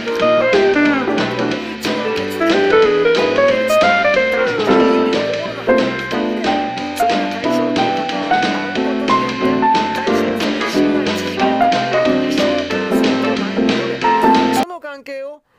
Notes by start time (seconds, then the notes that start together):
Already playing: D#2
0.06 F3 D4 D#4 A#4, ride
0.19 A#1 C3 A#3 D#4 F4 D#5, ride
0.41 C5
0.52 G1 C3 F3 A#3 D#4 F4 G4, snare, hi-hat pedal, ride
0.73 D4, ride
0.85 A1 A3 C4 G4 B4, ride
1.07 E3 A3 D4 G4
1.17 B1 A3 C4 G4 B4, snare, hi-hat pedal, ride
1.39 E3 A3 D4 F#4, ride
1.50 D2 D3 C4 F#4 B4, ride
1.83 A2 D3 C4 F#4 B4, snare, hi-hat pedal, ride
2.05 G3 D4 F#4 A4
2.16 G2 G3 B3 D4 F#4, ride
2.40 E4
2.49 F#2 G3 B3 D4 F#4, snare, hi-hat pedal, ride
2.53 G4
2.70 G#3 D4 E4 A4 B4, ride
2.82 E2 E3 B3 D4 G#4, ride
3.05 A#4
3.15 G#2 E3 F#3 B3 D4 E4 G#4 B4, snare, hi-hat pedal, ride
3.36 C#5, ride
3.48 A2 G3 C4 D#4 C5, ride
3.69 D#5
3.81 G2 A2 G3 C4 D#4 F5, snare, hi-hat pedal, ride
4.04 D5
4.13 D2 D3 C4 F#4 A#4 C5, ride
4.36 F#3 C4 D4 A#4
4.46 A#1 D3 C4 F#4 A#4, hi-hat pedal
4.58 snare
4.67 G3 C4 F4 A4, snare
4.80 G1 G3 A3 A#3 C4 F4 A#4, kick, crash
5.12 A1 G3 C4 F4 A#4 D5, snare, hi-hat pedal, ride
5.33 ride
5.45 A#1 G3 C4 F4 A#4
5.67 A3 A#3 C4 F4 C5
5.78 C2 G3 C4 F4 A#4, snare, hi-hat pedal, ride
5.99 ride
6.11 D2 G2 F3 A3 B3 D4 F4, ride
6.44 D#2 G2 F3 B3 D4 G5, snare, hi-hat pedal, ride
6.55 D2
6.66 B1
6.76 F2 G2 F3 B3 D4, ride
6.97 F5, ride
7.09 G2 F3 B3 D4, snare, hi-hat pedal, ride
7.31 ride
7.42 C3 E3 B3 D4 E4, ride
7.76 B2 C3 E3 B3 D4 G5, snare, hi-hat pedal, ride
7.87 G2
7.97 E2, ride
8.09 F#2 C3 E3 B3 D4, ride
8.20 E2, snare
8.31 C2 F#5, snare
8.42 G2 C3 E3 B3 D4, snare, hi-hat pedal, ride
8.75 D2 D3 A3 C4 F#4, ride
9.08 C2 D3 A3 C4 F#4 C6, snare, hi-hat pedal, ride
9.29 ride
9.41 A1 D3 A3 C4 F#4
9.62 A5, muted upright bass stroke
9.74 F#1 D3 A3 C4 F#4, snare, hi-hat pedal, ride
9.95 ride
10.06 G1 F3 G3 A3 A#3 D4 F4 G4 A#4, ride
10.28 kick
10.40 D2 G3 D4 F4 A#4, snare, hi-hat pedal, ride
10.60 E3 B3 D4 G#4, ride
10.72 E2 E3 G#3 D4 F#4 G#4 B4
10.84 D2
10.95 B1
11.05 F#2 E3 D4 G#4 B4, snare, hi-hat pedal, ride
11.27 ride
11.37 A2 D#3 G3 A3 C4 D#4 G4 G5, ride
11.42 C5
11.61 F5
11.71 C3 A3 D#4 G4 C5, snare, hi-hat pedal, ride
11.92 D3 G#3 C4 F#4 D#5, ride
12.04 G#2 D3 F#3 G#3 C4 D4 F#4 C5, ride
12.37 F2 G#3 D4 F#4 C5 D5, snare, hi-hat pedal, ride
12.58 ride
12.69 G2 F3 G3 C4 F4 A4 A#4, ride
12.90 F3 G3 A3 C4, muted upright bass stroke
13.02 A2 G3 C4 F4 A#4, snare, hi-hat pedal, ride
13.24 F3 A#3 C4 A4, ride
13.35 G2 G3 C4 F4 A#4, ride
13.56 F3 A3 A#3 C4
13.68 C2 G3 C4 F4 A#4, snare, hi-hat pedal, ride
14.01 D2 F3 G3 C4 F4 A4 A#4 A#5, ride
14.22 F3 A3 A#3 C4 A5
14.34 A#1 G3 C4 F4 A#4, snare, hi-hat pedal, ride
14.55 G5, snare, ride